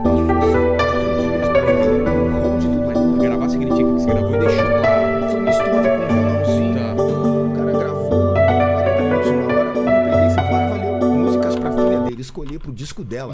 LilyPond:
<<
  \new Staff \with { instrumentName = "Grand piano" } { \time 4/4 \key e \dorian \tempo 4 = 119 r8 g'16 a'16 b'8 d''4~ d''16 d''16 cis''32 b'32 cis''16 a'8 | b'2 r2 | r8 bes'16 cis''16 d''8 e''4~ e''16 e''16 d''16. d''32 cis''8 | d''2 r2 |
r8 e''16 fis''16 d''8 cis''8 b'8. d''8. e''8 | e''8 fis''4. r2 | }
  \new Staff \with { instrumentName = "FM electric piano" } { \time 4/4 \key e \dorian << { a''8 r2. r8 | r1 | r1 | r1 |
r1 | r2 r8 e''8 fis''16 a''8. | } \\ { <b e' g' d''>8 r16 <b e' fis' g' d''>8. r16 <b e' g' d''>16 r16 <b e' g' d''>8. r16 <b e' g' d''>8 r16 | <b e' g' d''>8 r16 <b e' g' d''>8. r16 <b e' g' d''>16 r16 <b e' g' d''>8. r16 <b e' g' d''>8 r16 | <bes g' a' d''>8 r16 <bes g' a' d''>8. r16 <bes g' a' e''>16 r16 <bes g' a' d''>8. r16 <bes g' a' d''>8 r16 | <bes g' a' d''>8 r16 <bes g' a' d''>8. r16 <bes g' a' d''>16 r16 <bes g' a' d''>8. r16 <bes g' a' d''>8 r16 |
<b fis' a' d''>8 r16 <b fis' a' d''>8. r16 <b fis' a' d''>16 r16 <b fis' a' d''>8. r16 <b fis' a' d''>8 r16 | <b fis' a' d''>8 r16 <b fis' a' d''>8. r16 <b fis' a' d''>16 r16 <b fis' a' d''>8. r16 <b fis' a' d''>8 r16 | } >> }
  \new Staff \with { instrumentName = "FM electric piano" } { \clef bass \time 4/4 \key e \dorian <e, e>1 | <e, e>1 | g,1 | g,1 |
fis,1 | fis,1 | }
>>